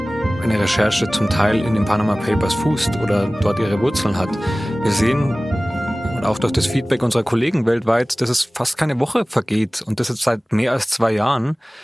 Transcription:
Already playing: upright piano D#1
0.06 upright piano D#3 A#3, accordion A#4, bodhran
0.10 upright piano C4
0.22 upright piano F1 F2, accordion C5, bodhran
0.43 upright piano F3 G#3 C4, bodhran
0.57 upright piano F3 G#3, accordion C5, bodhran
0.61 upright piano C4
0.73 accordion F5, bodhran
0.79 upright piano C2
0.96 upright piano F3 G#3 C4, bodhran
1.09 accordion D5
1.13 upright piano F3 G#3 C4, bodhran
1.26 upright piano D#1, accordion D#5, bodhran
1.31 upright piano D#2
1.48 upright piano D#3 G3 A#3, bodhran
1.61 upright piano D#3 G3 A#3, accordion D5
1.66 bodhran
1.80 upright piano A#1, accordion D#5, bodhran
2.01 upright piano D#3 G3 A#3, bodhran
2.15 upright piano D#3 G3 A#3, accordion G4, bodhran
2.32 upright piano D#1 D#2, accordion A#4, bodhran
2.53 upright piano D#3 G3 A#3, bodhran
2.68 upright piano D#3 G3 A#3, accordion A#4, bodhran
2.84 upright piano A#1, accordion F5, bodhran
3.06 upright piano D#3 G3 A#3, bodhran
3.21 upright piano D#3 G3 A#3, accordion D#5, bodhran
3.33 accordion D5 D#5
3.40 upright piano F1 F2, bodhran
3.60 upright piano D#3 F3 G#3, bodhran
3.74 upright piano D#3 F3 G#3, accordion C5, bodhran
3.91 upright piano C2, accordion C5, bodhran
4.12 upright piano D#3 F3 G#3, bodhran
4.27 upright piano D#3 F3 G#3, accordion G#4, bodhran
4.42 accordion A#4
4.46 upright piano D#1 D#2, bodhran
4.59 accordion A#4
4.64 upright piano D#3 G3 A#3, bodhran
4.69 accordion A#4
4.80 upright piano D#3 G3 A#3, accordion A#4, bodhran
4.97 upright piano A#1, accordion D5, bodhran
5.18 upright piano D#3 G3 A#3, bodhran
5.30 accordion D#5 F5
5.35 upright piano D#3 G3 A#3, bodhran
5.51 upright piano F1 F2, accordion F5, bodhran
5.70 upright piano F3 G#3 C4, bodhran
5.88 upright piano F3 G#3 C4, bodhran
6.05 upright piano C2, bodhran
6.23 upright piano F3 G#3 C4, bodhran
6.39 upright piano F3 G#3 C4, bodhran
6.44 upright piano F2
6.49 upright piano C3
6.55 upright piano C4, bodhran
6.59 upright piano F4
6.64 upright piano G#4
6.70 upright piano F5

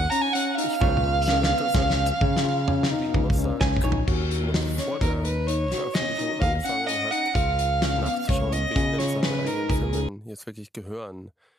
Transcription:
Already playing: hollow-body jazz guitar D#3, violin F#5
0.10 tine electric piano C#4, violin A#5, closed hi-hat
0.21 violin G#5
0.33 tine electric piano C#4, violin F#5, closed hi-hat
0.56 tine electric piano D#4, violin F5, closed hi-hat
0.80 fingered electric bass C#2, hollow-body jazz guitar C#3 B3 F4 C#5, tine electric piano F4, kick
0.97 high tom
1.28 tine electric piano C#4, snare
1.43 snare
1.51 tine electric piano B3
1.74 fingered electric bass C#2, tine electric piano C#4, kick, snare
1.90 snare
2.21 fingered electric bass C#3, tine electric piano C#4, kick, mid tom
2.37 snare
2.45 tine electric piano F4
2.68 tine electric piano C#4, mid tom
2.83 snare
2.91 tine electric piano D#4
3.14 fingered electric bass C#2, kick, floor tom
3.30 kick
3.38 tine electric piano C#4
3.60 fingered electric bass C#2, tine electric piano C#4, hollow-body jazz guitar G#5, kick, snare
3.77 kick
3.84 fingered electric bass A#1, tine electric piano D#4, hollow-body jazz guitar C#5
3.92 floor tom
4.08 fingered electric bass D#2, tine electric piano F#4, kick, crash
4.31 closed hi-hat
4.54 tine electric piano D#4, snare, closed hi-hat
4.78 tine electric piano C#4, violin C#5, snare, closed hi-hat
5.01 fingered electric bass D#2, tine electric piano D#4, violin A#4, kick, closed hi-hat
5.24 violin B4, closed hi-hat
5.47 tine electric piano D#4, violin C#5, closed hi-hat
5.72 tine electric piano F#4, snare, closed hi-hat
5.94 tine electric piano C#4, violin D#5, snare, closed hi-hat
6.19 tine electric piano D#4, closed hi-hat
6.41 fingered electric bass D#2, violin F5, kick, closed hi-hat
6.64 tine electric piano C#4, violin F#5, closed hi-hat
6.87 tine electric piano C#4, violin D#5, closed hi-hat
7.11 tine electric piano D#4, violin F#5, closed hi-hat
7.35 fingered electric bass C#2, tine electric piano F4, violin F5, kick, closed hi-hat
7.59 closed hi-hat
7.82 tine electric piano C#4, snare, closed hi-hat
8.05 tine electric piano B3, closed hi-hat
8.29 fingered electric bass C#2, tine electric piano C#4, violin C#5, kick, closed hi-hat
8.52 violin D#5, closed hi-hat
8.75 fingered electric bass C#3, tine electric piano C#4, kick, closed hi-hat
8.99 tine electric piano F4, violin C#5, snare, closed hi-hat
9.22 tine electric piano C#4, violin B4, snare, closed hi-hat
9.45 tine electric piano D#4, violin A#4, closed hi-hat
9.69 fingered electric bass C#2, violin G#4, kick, closed hi-hat
9.93 tine electric piano C#4, closed hi-hat

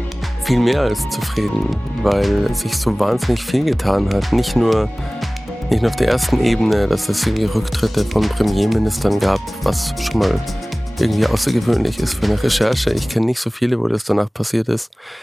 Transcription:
Already playing: string section G#3 A#3 C#4, kalimba F4
0.12 analog synth bass A#1, kalimba F3, finger snap
0.23 bansuri A#5, kick, clap, muted conga
0.27 bansuri G#5
0.37 kalimba A#4
0.48 analog synth bass F1, bansuri A#5, high conga
0.62 kalimba F4
0.73 finger snap, kick, mid tom, muted conga, low conga
0.87 kalimba C#4
0.98 analog synth bass A#1, bansuri A#5, low conga
1.12 kalimba G#3, muted conga
1.22 kalimba A#3, bansuri D#6, kick, clap, high conga, low conga
1.27 bansuri C#6
1.36 finger snap
1.48 kalimba A#4, bansuri A#5, muted conga, high conga
1.61 analog synth bass A#1, mid tom, high conga
1.73 analog synth bass A#1, kalimba A#3, bansuri G#5, kick
1.86 mid tom, muted conga
1.97 analog synth bass A#1, kalimba F4
2.11 analog synth bass A#1, kalimba F3, finger snap, kick, mid tom
2.23 kick, clap, muted conga
2.37 kalimba A#4, low conga
2.48 analog synth bass F1, high conga
2.62 kalimba F4
2.73 finger snap, kick, muted conga, low conga
2.87 kalimba C#4
3.12 kalimba G#3, muted conga, high conga
3.23 kalimba A#3, kick, clap
3.36 finger snap
3.48 kalimba A#4, muted conga, high conga
3.62 high conga
3.73 analog synth bass A#1, string section D#3 C#4, kalimba B3, kick
3.87 muted conga
3.98 analog synth bass A#1, kalimba F#4
4.11 analog synth bass A#1, kalimba F#3, finger snap
4.22 bansuri F#5, kick, clap, muted conga
4.37 kalimba B4
4.47 analog synth bass F1, bansuri G#5, high conga
4.62 kalimba F#4
4.72 bansuri F#5, finger snap, kick, mid tom, muted conga, low conga
4.87 kalimba D#4
4.98 analog synth bass A#1, bansuri F5 F#5, low conga
5.12 kalimba A#3, muted conga
5.23 kalimba B3, bansuri F#5, kick, clap, high conga, low conga
5.37 finger snap
5.48 kalimba B4, bansuri F#5, muted conga, high conga
5.62 analog synth bass A#1, mid tom, high conga
5.73 analog synth bass A#1, kalimba B3, string section D#4, kick
5.87 clap, mid tom, muted conga
5.97 analog synth bass A#1, kalimba F#4
6.11 analog synth bass A#1, kalimba F#3, finger snap, kick, mid tom
6.22 kick, clap, muted conga
6.36 kalimba B4, low conga
6.47 analog synth bass F1, high conga
6.62 kalimba F#4
6.72 finger snap, kick, muted conga, low conga
6.87 kalimba D#4
6.98 high conga
7.11 kalimba A#3, muted conga, high conga
7.22 kalimba B3, kick, clap
7.36 analog synth bass G#1, finger snap
7.47 kalimba B4, muted conga, high conga
7.62 analog synth bass A#1, high conga
7.72 analog synth bass A#1, string section G#3 A#3 C#4, kalimba A#3, kick, crash, shaker
7.86 muted conga, djembe slap, shaker
7.98 analog synth bass A#1, kalimba F4, shaker
8.11 analog synth bass A#1, kalimba F3, finger snap, djembe bass, shaker
8.22 bansuri F5, kick, clap, muted conga, shaker
8.36 kalimba A#4, shaker
8.47 analog synth bass F1, bansuri G#5, high conga, shaker
8.61 kalimba F4, shaker
8.72 finger snap, kick, mid tom, muted conga, djembe tone, low conga, shaker
8.86 kalimba A#3, djembe bass, shaker
8.97 analog synth bass A#1, bansuri G#5, low conga, shaker
9.11 kalimba G#3, muted conga, shaker
9.22 kalimba A#3, bansuri C#6, kick, clap, high conga, low conga, shaker
9.27 bansuri A#5
9.36 finger snap, djembe tone, shaker
9.47 kalimba A#4, bansuri G#5, djembe slap, muted conga, high conga, shaker
9.61 analog synth bass A#1, mid tom, high conga, shaker
9.72 analog synth bass A#1, kalimba A#3, bansuri F5, kick, shaker
9.86 mid tom, djembe slap, muted conga, shaker
9.97 analog synth bass A#1, kalimba F4, shaker
10.11 analog synth bass A#1, kalimba F3, finger snap, kick, mid tom, djembe tone, djembe bass, shaker
10.22 kick, clap, muted conga, shaker
10.36 kalimba A#4, low conga, shaker
10.48 analog synth bass F1, high conga, shaker
10.62 kalimba F4, shaker
10.72 finger snap, kick, muted conga, low conga, shaker
10.86 kalimba A#3, shaker
10.97 djembe slap, djembe tone, djembe bass, shaker
11.12 kalimba G#3, muted conga, high conga, shaker
11.23 kalimba A#3, kick, clap, shaker
11.36 finger snap, djembe tone, shaker
11.48 kalimba A#4, muted conga, high conga, shaker
11.61 high conga, shaker
11.73 analog synth bass A#1, string section D#3, kalimba B3, kick, shaker
11.86 djembe slap, muted conga, shaker
11.98 analog synth bass A#1, kalimba F#4, shaker
12.11 analog synth bass A#1, kalimba F#3, finger snap, djembe bass, shaker
12.23 kick, clap, muted conga, shaker
12.36 kalimba B4, shaker
12.48 analog synth bass F1, high conga, shaker
12.61 kalimba F#4, shaker
12.72 finger snap, kick, mid tom, muted conga, djembe tone, low conga, shaker
12.87 kalimba B3, djembe bass, shaker
12.97 analog synth bass A#1, low conga, shaker
13.11 shaker

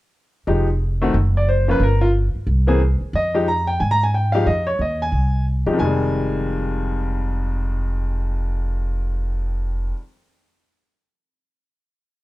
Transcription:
0.47 upright bass F1, upright piano F3 G#3 D#4 G4
1.02 upright piano D#3 A3 C4 F#4
1.14 upright bass F#1
1.37 upright piano D5
1.49 upright piano C5
1.68 upright piano F3 A#3 C#4 F4 B4
1.80 upright bass G1, upright piano A#4
2.01 upright piano F4
2.35 muted upright bass stroke
2.47 upright bass C2
2.67 upright piano E3 A#3 C4 G#4
3.01 muted upright bass stroke
3.13 upright bass F2, upright piano D#5
3.34 upright piano F3 G#3 D#4 G4
3.48 upright piano A#5
3.67 upright piano G5
3.80 upright bass G#2, upright piano G#5
3.91 upright piano A#5
4.03 upright piano G#5
4.14 upright piano G5
4.32 upright piano F3 G#3 D#4 G4 F5
4.46 upright bass F2, upright piano D#5
4.67 upright piano C#5
4.79 upright bass D#2, upright piano D#5
5.02 upright piano G#5
5.12 upright bass C2
5.66 upright bass D#2, upright piano F3 G#3 D#4 G4
5.73 upright piano F2 D#3
5.79 upright bass F1, upright piano G#3 G#5
5.85 upright piano G3

